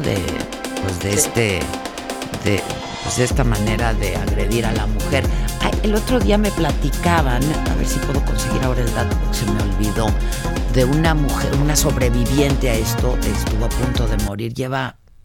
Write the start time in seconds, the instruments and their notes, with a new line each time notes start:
Already playing: analog synth lead C4, analog synth pad E4 C5 G5, riser
0.04 synth pluck C4, snare, closed hi-hat
0.16 analog synth bass C2, synth pluck E3, snare, open hi-hat, tambourine
0.28 analog synth bass C2, synth stab A#2 E3 A#3, synth pluck G3, snare, closed hi-hat, low conga
0.40 synth pluck G3, analog synth lead C4, kick, snare, closed hi-hat, tambourine
0.52 synth pluck C4, snare, closed hi-hat
0.64 analog synth bass C2, synth pluck E3, snare, open hi-hat, tambourine
0.77 analog synth bass C2, synth stab A#2 E3 A#3, synth pluck G3, snare, closed hi-hat
0.89 synth pluck G3, analog synth lead C4, kick, snare, closed hi-hat, tambourine
1.01 synth pluck C4, snare, closed hi-hat
1.13 analog synth bass C2, synth pluck E3, snare, open hi-hat, tambourine, low conga
1.25 analog synth bass C2, synth stab A#2 E3 A#3, synth pluck G3, snare, closed hi-hat
1.37 synth stab A#2 E3 A#3, synth pluck G3, analog synth lead C4, kick, snare, closed hi-hat, tambourine
1.49 synth pluck C4, snare, closed hi-hat
1.61 analog synth bass C2, synth stab A#2 E3 A#3, synth pluck G3, analog synth lead C4, snare, open hi-hat, tambourine
1.73 analog synth bass C2, synth pluck C4, snare, closed hi-hat
1.85 synth stab A#2 E3 A#3, synth pluck G3, analog synth lead C4, kick, snare, closed hi-hat, tambourine
1.98 synth pluck C4, snare, closed hi-hat
2.10 analog synth bass C2, synth stab A#2 E3 A#3, synth pluck G3, analog synth lead C4, snare, open hi-hat, tambourine
2.22 analog synth bass C2, synth pluck C4, snare, closed hi-hat, low conga
2.34 synth stab A#2 E3 A#3, synth pluck G3, analog synth lead C4, kick, snare, closed hi-hat, tambourine, reverse cymbal
2.46 synth pluck C4, snare, closed hi-hat
2.58 analog synth bass G1, synth stab A#2 E3 A#3, synth pluck G3, analog synth lead C4, snare, open hi-hat, tambourine, low conga
2.70 analog synth bass C2, synth pluck C4, snare, closed hi-hat, low conga
2.82 synth stab A#2 E3 A#3
3.06 synth stab A#2 E3 A#3
3.30 synth pluck F3, analog synth lead G#3, analog synth pad F4 C5 G#5, supersaw synth G#4, kick, closed hi-hat, tambourine, impact, shaker
3.43 synth pluck G#3, shaker
3.55 analog synth bass F1, synth pluck C5, open hi-hat, tambourine, shaker
3.67 analog synth bass F1, synth stab F3 C4 F4, synth pluck F4, closed hi-hat, shaker
3.79 synth pluck G#3, kick, snare, closed hi-hat, tambourine, shaker
3.91 synth pluck F4, snare, shaker
4.03 analog synth bass F1, synth pluck F3, open hi-hat, tambourine, shaker
4.15 analog synth bass F1, synth pluck G#3, closed hi-hat, low conga, shaker
4.27 analog synth lead G#3, supersaw synth G#4, synth pluck C5, kick, closed hi-hat, tambourine, shaker
4.40 synth pluck F4, closed hi-hat, shaker
4.51 analog synth bass F1, synth pluck G#3, open hi-hat, tambourine, shaker
4.64 analog synth bass F1, synth stab F3 C4 F4, synth pluck F4, snare, closed hi-hat, shaker
4.75 synth pluck F3, kick, snare, closed hi-hat, tambourine, shaker
4.88 synth pluck G#3, shaker
5.00 analog synth bass F1, analog synth lead F3, supersaw synth F4, synth pluck C5, snare, open hi-hat, tambourine, low conga, shaker
5.12 analog synth bass F2, synth pluck F4, closed hi-hat, shaker
5.24 synth pluck G#3, kick, closed hi-hat, tambourine, shaker
5.36 synth pluck F4, shaker
5.48 analog synth bass F1, synth pluck F3, open hi-hat, tambourine, shaker
5.61 analog synth bass F1, synth stab F3 C4 F4, synth pluck G#3, closed hi-hat, shaker
5.73 synth pluck C5, kick, snare, closed hi-hat, tambourine, shaker
5.85 synth pluck F4, shaker
5.96 analog synth bass F1, synth pluck G#3, open hi-hat, tambourine, shaker
6.09 analog synth bass F1, synth pluck F4, closed hi-hat, low conga, shaker
6.21 synth pluck F3, kick, closed hi-hat, tambourine, shaker
6.33 synth pluck G#3, closed hi-hat, shaker
6.45 analog synth bass F1, synth pluck C5, open hi-hat, tambourine, shaker
6.57 analog synth bass F1, synth stab F3 C4 F4, synth pluck F4, closed hi-hat, low conga, shaker
6.69 synth pluck G#3, kick, snare, closed hi-hat, tambourine, shaker
6.81 synth pluck F4, shaker
6.93 analog synth bass F1, synth pluck F3, open hi-hat, tambourine, shaker
7.06 analog synth bass F2, synth pluck G#3, closed hi-hat, shaker
7.17 analog synth lead C4, supersaw synth C5, synth pluck C5, kick, closed hi-hat, tambourine, shaker
7.29 synth pluck F4, shaker
7.42 analog synth bass F1, synth pluck G#3, open hi-hat, tambourine, shaker
7.54 analog synth bass F1, synth stab F3 C4 F4, synth pluck F4, closed hi-hat, shaker
7.66 synth pluck F3, kick, snare, closed hi-hat, tambourine, shaker
7.78 synth pluck G#3, snare, shaker
7.90 analog synth bass F1, synth pluck C5, open hi-hat, tambourine, shaker
8.02 analog synth bass F1, synth pluck F4, closed hi-hat, low conga, shaker
8.14 synth pluck G#3, analog synth lead C4, supersaw synth C5, kick, closed hi-hat, tambourine, shaker
8.26 synth pluck F4, closed hi-hat, shaker
8.39 analog synth bass F1, synth pluck F3, open hi-hat, tambourine, shaker
8.51 analog synth bass F1, synth stab F3 C4 F4, synth pluck G#3, snare, closed hi-hat, shaker
8.63 synth pluck C5, kick, snare, closed hi-hat, tambourine, shaker
8.75 synth pluck F4, shaker
8.87 analog synth bass F1, synth pluck G#3, analog synth lead G#3, supersaw synth G#4, snare, open hi-hat, tambourine, low conga, shaker
8.99 analog synth bass F2, synth pluck F4, closed hi-hat, shaker
9.11 synth pluck F3, kick, closed hi-hat, tambourine, shaker
9.23 synth pluck G#3, shaker
9.35 analog synth bass F1, synth pluck C5, open hi-hat, tambourine, shaker
9.48 analog synth bass F1, synth stab F3 C4 F4, synth pluck F4, closed hi-hat, shaker
9.59 synth pluck G#3, kick, snare, closed hi-hat, tambourine, shaker
9.71 synth pluck F4, closed hi-hat, shaker
9.83 analog synth bass F1, synth pluck F3, open hi-hat, tambourine, shaker
9.96 analog synth bass F1, synth pluck G#3, closed hi-hat, low conga, shaker
10.08 synth pluck C5, kick, closed hi-hat, tambourine, shaker
10.20 synth pluck F4, closed hi-hat, shaker
10.32 analog synth bass F1, synth pluck C5, open hi-hat, tambourine, shaker
10.44 analog synth bass F1, synth pluck F3, synth stab F3 C4 F4, closed hi-hat, low conga, shaker
10.56 synth pluck C4, kick, snare, closed hi-hat, tambourine, shaker
10.68 synth pluck C4, closed hi-hat, shaker
10.80 analog synth bass F1, synth pluck F3, open hi-hat, tambourine, shaker
10.93 analog synth bass F1, synth pluck C4, closed hi-hat, shaker
11.05 synth pluck G#3, analog synth lead C#4, analog synth pad C#4 A#4, supersaw synth C#5, kick, closed hi-hat, tambourine, shaker
11.17 synth pluck C#4, shaker
11.29 analog synth bass A#1, synth pluck F3, open hi-hat, tambourine, shaker
11.41 analog synth bass A#1, synth stab A#2 F3 A#3, synth pluck G#3, closed hi-hat, shaker
11.53 synth pluck G#4, kick, snare, closed hi-hat, tambourine, shaker
11.65 synth pluck C#4, snare, shaker
11.77 analog synth bass A#1, synth pluck G#3, open hi-hat, tambourine, shaker
11.89 analog synth bass A#1, synth pluck C#4, closed hi-hat, low conga, shaker
12.01 synth pluck F3, analog synth lead C#4, supersaw synth C#5, kick, closed hi-hat, tambourine, shaker
12.13 synth pluck G#3, closed hi-hat, shaker
12.26 analog synth bass A#1, synth pluck G#4, open hi-hat, tambourine, shaker
12.38 analog synth bass A#1, synth stab A#2 F3 A#3, synth pluck C#4, snare, closed hi-hat, shaker
12.49 synth pluck G#3, kick, snare, closed hi-hat, tambourine, shaker
12.62 synth pluck C#4, shaker
12.74 analog synth bass A#1, synth pluck F3, analog synth lead A#3, supersaw synth A#4, snare, open hi-hat, tambourine, low conga, shaker
12.86 analog synth bass A#2, synth pluck G#3, closed hi-hat, shaker
12.98 synth pluck G#4, analog synth pad G5, kick, closed hi-hat, tambourine, shaker
13.10 synth pluck C#4, shaker
13.22 analog synth bass A#1, synth pluck G#3, open hi-hat, tambourine, shaker
13.35 analog synth bass A#1, synth stab A#2 F3 A#3, synth pluck C#4, closed hi-hat, shaker
13.47 synth pluck F3, kick, snare, closed hi-hat, tambourine, shaker
13.59 synth pluck G#3, shaker
13.71 analog synth bass A#1, synth pluck G#4, open hi-hat, tambourine, shaker
13.83 analog synth bass A#1, synth pluck C#4, closed hi-hat, low conga, shaker
13.95 synth pluck G#3, kick, closed hi-hat, tambourine, shaker
14.06 synth pluck C#4, closed hi-hat, shaker
14.19 analog synth bass A#1, synth pluck F3, open hi-hat, tambourine, shaker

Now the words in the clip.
De, pues de este de pues de esta manera de agredir a la mujer. el otro día me platicaban, a ver si puedo conseguir ahora el dato porque se me olvidó, de una mujer, una sobreviviente a esto, estuvo a punto de morir, lleva